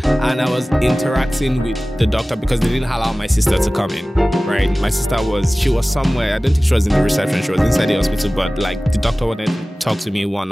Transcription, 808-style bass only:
X:1
M:4/4
L:1/16
Q:"Swing 16ths" 1/4=70
K:Dphr
V:1 name="808-style bass" clef=bass
D,,, z2 D,,, z D,,,4- D,,, z D,,,4 A,,, | G,,, z2 G,,, z G,,,4- G,,, G,,,4 D,,2 | D,,, z2 D,,, z D,,,4- D,,, D,,, z4 z |]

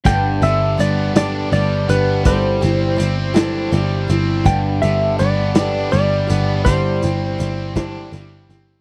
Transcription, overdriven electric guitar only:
X:1
M:6/8
L:1/8
Q:3/8=55
K:C
V:1 name="Overdriven electric guitar"
G,, D, B, D G, B, | G, C C D G, C | G,, D, B, D G, B, | G, C C D G, C |]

